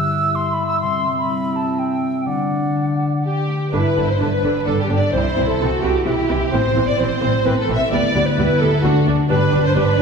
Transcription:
Already playing: G2 G3 B3 E4 G4 E5 E6
0.12 G4
0.34 B3 C6
0.53 G3 B5
0.67 E6
0.81 C3 C4 C6
1.05 G3
1.18 B5
1.29 E4
1.53 G4 A5
1.76 C4 G5
2.01 G3
2.26 D3 D4 D5 F#5
2.50 A3
2.76 D4
2.99 A4
3.24 D4 G4
3.47 A3
3.71 G1 G2 D3 D4 E4 B4
3.95 G1 D3 G3 D4
4.06 C5
4.11 C5
4.18 G1 D3 D4 B4
4.43 G1 D3 G3 D4
4.65 G1 D3 D4 A4
4.81 G4
4.89 G1 D3 D4
4.96 D5
5.12 C2 C3 E3 C4 E4 C5
5.36 C2 E3 C4
5.47 A4
5.60 C2 E3 C4 E4 F#4
5.82 C2 E3 C4 G4
6.05 C2 E3 C4 E4 G4 C5
6.28 C2 E3 C4 G4
6.52 A1 A2 E3 C4 C5
6.76 A1 E3 A3 C4
6.88 D5
6.99 A1 E3 C4 E4 C5
7.22 A1 E3 A3 C4
7.45 A1 E3 C4 A4 B4
7.59 A4
7.68 A1 E3 C4 E4
7.74 E5
7.90 D2 D3 G3 B3 D5
8.15 D2 G3 B3 D4
8.26 B4
8.36 D2 G3 B3 E4 G4
8.60 D2 G3 B3 A4
8.83 D2 D3 A3 D4 F#4
9.05 D2 A3 D4 A4
9.29 G1 G2 G3 D4 B4
9.52 G1 G3 B3 D4
9.65 C5
9.75 G1 G3 D4 B4

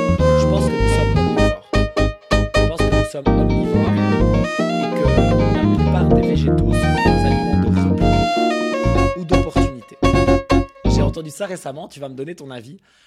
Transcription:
Already playing: C#5
0.08 F2 D#4 G4, muted clean electric guitar stroke
0.18 D#2 F3 C4 D#4 G#4 C5
0.32 muted clean electric guitar stroke
0.42 F3 A#3 D#4 G4, muted clean electric guitar stroke
0.57 F3 C4 D#4 G#4 C5
0.67 A#4, muted clean electric guitar stroke
0.80 G#1
0.91 F3 C4 D#4 G#4
1.04 muted clean electric guitar stroke
1.14 F2 G#4, muted clean electric guitar stroke
1.26 F3 A#3 C4 D#4 G4 G#4, muted fretless electric bass stroke
1.36 G#1 G#3 C4 D#4 G4 G#4 D#5
1.73 G#1 G#3 C4 D#4 G4 G#4 D#5
1.96 G#1 G#3 C4 D#4 G4 G#4 D#5
2.31 G#1 G#3 C4 D#4 G4 G#4 D#5
2.54 G#1 G#3 C4 D#4 G4 G#4 D#5
2.79 G#1 G#3 C4 D#4 G4 G#4 D#5
2.92 G#1 G#3 C4 D#4 G4 G#4 D#5
3.26 G#1 F3 G3 A#3 C4 D#4 G4 A#4
3.50 G3 C4 D#4 A#4
3.64 A4, muted fretless electric bass stroke
3.74 G#2 A#4
3.85 G#2 D#4, muted clean electric guitar stroke
3.96 G3 C4 D#4 G4 A#4
4.10 F3 A#3 D#4 G4 A#4, muted clean electric guitar stroke
4.20 G#1 F3 A#3 D#4 F4 C5, muted clean electric guitar stroke
4.33 G3 C4 D#4 A#4 C#5
4.44 D#5, muted clean electric guitar stroke
4.59 F3 A#3 D#4 G4 E5
4.69 F5
4.81 G#4, muted clean electric guitar stroke
4.92 C5, muted clean electric guitar stroke
5.05 C2 C4 D#4 A#4 D#5
5.15 G#1 F3 A#3 D#4 G4 F5
5.29 C5, muted clean electric guitar stroke
5.38 G3 C4 D#4 G#4 A#4
5.52 D#4, muted clean electric guitar stroke
5.63 G#2 F4
5.76 D#2 G#4, muted clean electric guitar stroke
5.86 G3 C4 D#4 G4 A#4
5.99 F3 A#3 D#4 G4, muted clean electric guitar stroke
6.10 G1 F3 A#3 D#4 A#4, muted clean electric guitar stroke
6.23 G3 C4 D#4 A#4
6.34 D#2 D#4 F4, muted clean electric guitar stroke
6.47 F3 A#3 D#4 F4
6.59 G#1
6.71 D#5, muted clean electric guitar stroke
6.82 D#2 G5, muted clean electric guitar stroke
6.95 C4 D#4 A#4 A#5, muted fretless electric bass stroke
7.05 F#1 F3 G#3 A#3 C#4 D#4 F4 G#4 A#4 G#5
7.19 muted clean electric guitar stroke
7.30 G#3 C#4 F4 A#4
7.43 muted fretless electric bass stroke, muted clean electric guitar stroke
7.53 F#2
7.66 F#2, muted clean electric guitar stroke
7.76 G#3 C#4 D#4 F4 G#4 A#4
7.90 F3 A#3 D#4 A#4
8.00 F#1 F3 A#3 D#4 G#4 F5, muted clean electric guitar stroke
8.13 G#3 C#4 F4 A#4
8.24 D#4 F4, muted clean electric guitar stroke
8.36 A#3 D#4 F4 F#4
8.50 D#5
8.61 muted clean electric guitar stroke
8.72 C#5, muted clean electric guitar stroke
8.83 A#1 C#4 F4 A#4
8.95 F#1 C#4 F4 F#4 C#5
9.32 F#1 C#4 F4 F#4 C#5
9.56 F#1 C#4 F4 F#4 C#5
10.03 F#1 C#4 F4 F#4 C#5
10.13 F#1 C#4 F4 F#4 C#5
10.27 F#1 C#4 F4 F#4 C#5
10.50 F#1 C#4 F4 F#4 C#5
10.85 G#1 F3 G3 A#3 C4 D#4 G4 A#4

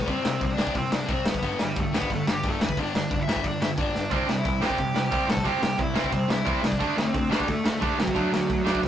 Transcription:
0.05 C2 C3 G3 C4, kick, open hi-hat
0.10 C4 C5
0.22 C3 G3, snare
0.26 C2
0.39 C2 C3 G3 C4, kick, open hi-hat
0.45 C5
0.52 D4 D5
0.57 C2 C3 G3 C4, snare
0.67 kick
0.73 C2 C3 G3 C4, kick, open hi-hat
0.78 C5
0.91 C2 C3 G3 D4 D5, snare
1.06 C2 C3 G3 C4, kick, open hi-hat
1.10 C4 C5
1.25 C2 C3 G3 B3, snare
1.30 B4, kick
1.42 G1 G2 D3 G3, kick, open hi-hat
1.58 G1 G2 D3, snare
1.62 G3 G4
1.76 G1 G2 D3 A3, kick, open hi-hat
1.82 A4
1.92 G1 G2 D3 G3 B3, snare
1.98 B4, kick
2.09 G1 G2 D3 A3, kick, open hi-hat
2.15 A4
2.27 G1 G2 D3 G3, snare
2.31 G4
2.43 G1 G2 D3 G3 A3, kick, open hi-hat
2.49 A4
2.60 E2 G2 D3 B3, snare
2.66 B4, kick
2.77 G1 G2 D3 G3 D4, kick, open hi-hat
2.83 D5
2.93 G1 G2 D3 D4, snare
2.98 D5
3.09 G1 G2 D3 D4, kick, open hi-hat
3.14 D5
3.19 E4 E5
3.27 G1 G2 D3 G3, snare
3.36 kick
3.44 G1 G2 D3 D4 D5, kick, open hi-hat
3.60 G1 G2 D3 E4 E5, snare
3.76 G1 G2 D3 G3 D4, kick, open hi-hat
3.81 D5
3.93 G1 G2 D3, snare
4.11 C2 C3 G3 C4 D4 D5, kick, open hi-hat
4.27 C2 C3 G3, snare
4.39 E4 E5
4.45 C2 C3 G3, kick, open hi-hat
4.61 C2 C3 G3 C4 G4, snare
4.66 G5
4.70 kick
4.78 C2 C3 G3, kick, open hi-hat
4.94 C2 C3 G3, snare
5.04 G4 G5
5.11 C2 C3 G3 C4, kick, open hi-hat
5.27 A2 C3 G3 A4, snare
5.32 A5
5.37 kick
5.44 C2 C3 G3 C4 G4 G5, kick, open hi-hat
5.60 C2 C3 G3, snare
5.76 C2 C3 G3 E4, kick, open hi-hat
5.82 E5
5.94 C2 C3 G3 C4, snare
6.04 kick
6.11 C2 C3 G3 C4 C5, kick, open hi-hat
6.28 C2 C3 G3 E4 E5, snare
6.44 C2 C3 G3 C4, kick, open hi-hat
6.63 C2 C3 G3 D4 D5, snare
6.72 kick
6.79 D2 D3 A3 D4, kick, open hi-hat
6.95 D2 D3 A3 C4 C5, snare
7.13 D2 D3 A3, kick, open hi-hat
7.29 D2 D3 G3 A3 D4 G4, snare
7.40 kick
7.46 D2 D3 A3, kick, open hi-hat
7.50 A4
7.64 D2 D3 A3, snare
7.79 D2 D3 G3 A3 D4, kick, open hi-hat
7.83 G4
7.97 C3 D3 F#3 A3 F#4, snare
8.08 kick
8.14 D2 D3 A3 D4, kick, open hi-hat
8.32 D2 D3 A3, snare
8.48 D2 D3 A3, kick, open hi-hat
8.64 D2 D3 A3 D4, snare
8.75 kick
8.81 D2 D3 A3, kick, snare

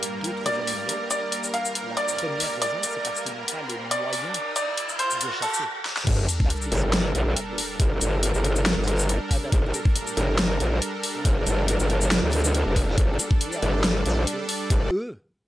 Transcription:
Already playing: G2 G3 A#3 A#4, riser
0.03 closed hi-hat
0.24 closed hi-hat
0.46 D5, closed hi-hat
0.67 open hi-hat
0.89 closed hi-hat
1.11 D5, closed hi-hat, shaker
1.32 closed hi-hat
1.44 shaker
1.54 F5, closed hi-hat
1.65 shaker
1.75 closed hi-hat
1.97 D5, closed hi-hat
2.08 shaker
2.18 closed hi-hat
2.40 open hi-hat
2.62 D5, closed hi-hat
2.83 closed hi-hat, shaker
3.05 closed hi-hat
3.16 shaker
3.26 closed hi-hat
3.48 closed hi-hat
3.70 closed hi-hat
3.91 D5, closed hi-hat
4.13 open hi-hat
4.34 closed hi-hat
4.56 D5, closed hi-hat, shaker
4.77 closed hi-hat
4.89 shaker
4.99 C5, closed hi-hat
5.11 shaker
5.21 closed hi-hat
5.42 A4, closed hi-hat
5.54 shaker
5.85 snare
5.97 snare
6.07 G1 G3 D4 A4 A#4, kick, closed hi-hat, crash, sub drop
6.29 closed hi-hat, shaker
6.40 kick
6.50 closed hi-hat
6.62 shaker
6.72 G1, closed hi-hat
6.93 snare, closed hi-hat
7.15 A#1, closed hi-hat
7.36 closed hi-hat
7.58 open hi-hat
7.80 G1, kick, closed hi-hat
8.01 G1, closed hi-hat, shaker
8.23 closed hi-hat
8.34 G1, shaker
8.44 closed hi-hat
8.56 shaker
8.66 snare, closed hi-hat
8.77 G1
8.88 closed hi-hat
8.99 shaker
9.09 closed hi-hat
9.31 kick, open hi-hat
9.52 G1, kick, closed hi-hat
9.74 closed hi-hat, shaker
9.85 kick
9.96 closed hi-hat
10.07 shaker
10.17 G1, closed hi-hat
10.39 snare, closed hi-hat
10.60 A#1, closed hi-hat
10.82 closed hi-hat
11.03 open hi-hat
11.25 G1, kick, closed hi-hat
11.47 G1, closed hi-hat, shaker
11.68 closed hi-hat
11.80 G1, shaker
11.90 closed hi-hat
12.01 shaker
12.11 snare, closed hi-hat
12.23 D2
12.33 closed hi-hat
12.44 shaker
12.54 closed hi-hat
12.66 F1
12.76 kick, open hi-hat
12.98 G1 D5, kick, closed hi-hat
13.19 closed hi-hat, shaker
13.31 kick
13.41 closed hi-hat
13.52 shaker
13.62 G1, closed hi-hat
13.84 snare, closed hi-hat
14.06 A#1, closed hi-hat
14.27 closed hi-hat
14.49 open hi-hat
14.70 G1, kick, closed hi-hat

